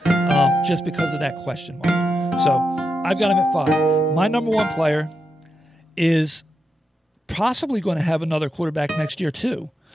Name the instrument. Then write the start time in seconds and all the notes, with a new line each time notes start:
guzheng
Already playing: D#5
0.05 F3
0.10 F5
0.30 G5
0.98 F5
1.84 F3
1.88 F5
2.32 C4
2.78 F4
3.23 G4
3.66 D#3
3.71 D#5
4.52 A#5 C6
4.58 F5 G5
8.89 D#5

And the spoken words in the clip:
um, just because of that question mark. So I've got him at five. My number one player is possibly going to have another quarterback next year too,